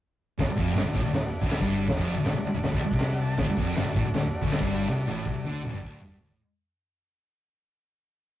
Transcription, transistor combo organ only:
0.39 3.34 F#4 medium
0.39 3.34 A4 medium
0.39 3.34 D5 medium
3.03 3.20 F#5 medium
3.22 3.38 A5 medium
3.37 6.33 F#4 medium
3.37 6.34 A4 medium
3.37 6.34 D5 medium

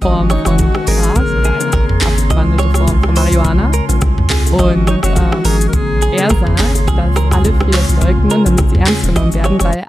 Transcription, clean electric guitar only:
0.02 0.13 D#5 medium
0.31 0.42 C#5 medium
0.46 0.55 C#5 medium
0.88 0.99 A#4 medium
1.45 1.56 G#4 medium
1.74 1.85 A#4 medium
2.02 2.13 G#4 medium
2.31 2.42 D#5 medium
2.59 2.70 C#5 medium
2.75 2.84 C#5 medium
3.17 3.27 C5 medium
3.74 3.84 A#4 medium
4.31 4.42 G#4 medium
4.60 4.70 D#5 medium
4.88 4.99 C#5 medium
5.04 5.13 C#5 medium
5.45 5.56 A#4 medium
6.02 6.13 G#4 medium
6.31 6.42 A#4 medium
6.60 6.70 G#4 medium
6.88 6.99 G#4 medium
7.17 7.28 A#4 medium
7.33 7.41 G#4 medium
7.74 7.85 C#5 medium
8.31 8.42 A#4 medium
8.88 8.99 G#4 medium
9.17 9.27 D#5 medium
9.45 9.56 C#5 medium
9.61 9.70 C#5 medium

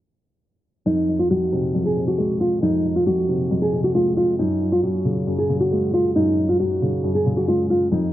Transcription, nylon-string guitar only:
0.86 1.17 D#4 loud
1.19 1.28 F4 medium
1.30 1.82 F#4 medium
1.86 2.02 G#4 medium
2.08 2.39 F#4 medium
2.41 2.57 F4 medium
2.63 2.94 D#4 medium
2.96 3.04 F4 medium
3.07 3.59 F#4 medium
3.62 3.79 G#4 medium
3.84 3.92 F#4 medium
3.95 4.12 F4 medium
4.17 4.34 F4 medium
4.39 4.70 D#4 loud
4.72 4.81 F4 medium
4.83 5.35 F#4 medium
5.39 5.55 G#4 medium
5.60 5.92 F#4 medium
5.94 6.10 F4 medium
6.16 6.47 D#4 loud
6.49 6.57 F4 medium
6.60 7.12 F#4 medium
7.15 7.32 G#4 medium
7.37 7.45 F#4 medium
7.48 7.65 F4 medium
7.70 7.87 F4 medium
7.92 8.13 D#4 loud

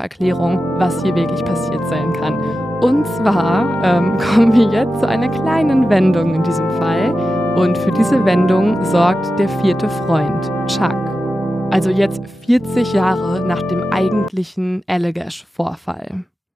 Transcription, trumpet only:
0.21 1.01 A4 soft
1.00 1.79 D5 medium
1.77 2.92 C5 soft
2.93 4.43 A#4 medium
4.45 4.83 A4 soft
4.84 5.95 G4 medium
6.35 7.09 A4 medium
7.14 7.91 D5 medium
7.90 8.66 C5 medium
8.66 9.43 A#4 medium
9.44 12.14 G4 medium
12.58 13.37 A4 soft
13.35 14.14 D5 medium
14.13 14.28 C5 soft

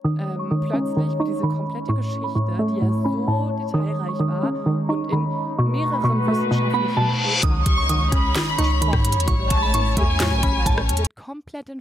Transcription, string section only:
0.05 1.87 G#3 medium
0.05 3.70 C#4 medium
0.05 1.87 D#4 medium
0.05 1.87 C#5 medium
1.89 3.72 A3 medium
1.89 3.72 E4 medium
1.89 5.55 C#5 medium
3.74 5.57 G#3 medium
3.74 5.57 C#4 medium
3.74 7.39 D#4 medium
5.58 7.41 A3 medium
5.58 7.41 F#4 medium
5.58 7.41 B4 medium
7.43 9.26 G#3 medium
7.43 9.26 C#4 medium
7.43 9.26 D#4 medium
7.43 11.07 C#5 medium
9.28 11.07 A3 medium
9.28 11.07 C#4 medium
9.28 11.07 E4 medium

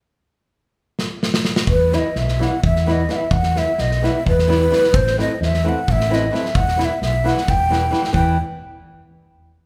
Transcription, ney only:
1.69 1.96 B4 medium
1.94 2.18 D#5 medium
1.94 1.99 E5 medium
2.17 2.45 E5 medium
2.43 2.64 F#5 medium
2.65 2.88 E5 medium
2.88 3.13 D#5 medium
2.88 2.93 E5 medium
3.12 3.17 F#5 medium
3.16 3.34 E5 medium
3.32 3.59 F#5 loud
3.58 3.81 E5 loud
3.80 4.07 D#5 medium
4.05 4.27 E5 medium
4.28 4.97 B4 loud
4.95 5.20 C5 loud
5.21 5.41 D#5 medium
5.43 5.70 E5 loud
5.69 5.93 F#5 medium
5.91 6.16 E5 loud
6.14 6.36 D#5 medium
6.34 6.57 E5 loud
6.56 6.81 F#5 loud
6.81 7.02 E5 loud
6.81 6.86 F#5 medium
7.03 7.29 E5 medium
7.27 7.51 F#5 medium
7.50 8.14 G5 loud
8.14 8.37 G5 medium

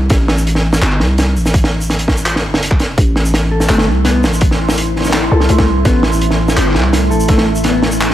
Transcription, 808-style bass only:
0.10 0.81 A1 loud
0.82 1.01 G1 medium
1.00 1.37 C2 medium
1.36 2.45 A1 medium
2.44 2.90 G1 medium
2.89 2.97 E1 medium
2.98 3.68 A1 loud
3.69 3.89 G1 medium
3.87 4.25 C2 medium
4.23 5.30 A1 medium
5.32 5.48 C2 loud
5.49 5.84 C2 medium
5.85 6.56 A1 loud
6.57 6.77 G1 medium
6.75 7.12 C2 loud
7.11 8.13 A1 loud

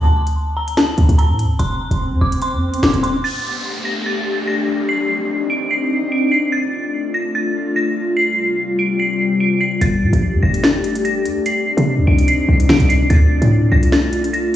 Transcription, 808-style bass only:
0.00 0.94 D2 loud
0.98 1.08 D2 loud
1.09 1.31 D2 loud
1.29 1.46 A2 loud
1.44 1.59 D2 loud
1.60 1.90 F1 loud
1.91 2.13 F1 loud
2.11 2.21 F2 loud
2.21 2.54 F1 loud
2.53 2.69 F2 loud
2.68 2.82 F1 medium
2.83 2.93 F1 loud
2.94 3.23 D#1 loud
9.81 10.03 G1 loud
10.02 10.12 A#2 loud
10.13 10.35 A#1 loud
10.33 10.43 G2 loud
10.43 11.27 G1 loud
11.25 11.38 G2 loud
11.36 11.45 G1 loud
11.77 11.99 C3 loud
11.98 12.07 D2 loud
12.07 12.27 C2 loud
12.49 12.68 C2 loud
12.69 12.80 C3 loud
12.80 13.09 C2 loud
13.10 13.40 D2 loud
13.42 13.71 A2 loud
13.72 14.56 C2 loud

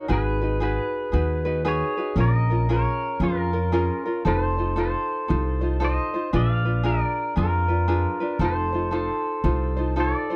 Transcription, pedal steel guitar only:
0.00 0.12 A#4 medium
0.12 0.60 G#4 medium
0.12 0.62 B4 medium
0.64 1.63 G#4 medium
0.64 1.68 B4 medium
1.68 2.15 G#4 medium
1.68 2.20 C#5 medium
2.20 2.68 A#4 medium
2.20 2.72 D#5 medium
2.72 3.19 A#4 medium
2.72 3.24 C#5 medium
3.24 4.23 F4 medium
3.24 4.22 A#4 medium
4.28 4.75 A4 medium
4.28 4.79 C5 medium
4.80 5.79 A4 medium
4.80 5.84 C5 medium
5.85 6.32 C5 medium
5.85 6.36 D#5 medium
6.36 6.83 D5 medium
6.36 6.88 F5 medium
6.86 7.34 A#4 medium
6.86 7.39 D5 medium
7.38 8.37 F4 medium
7.38 8.44 A#4 medium
8.44 8.91 A4 medium
8.44 8.94 C5 medium
8.95 9.94 A4 medium
8.95 9.99 C5 medium
10.00 10.35 A4 medium
10.00 10.35 D5 medium

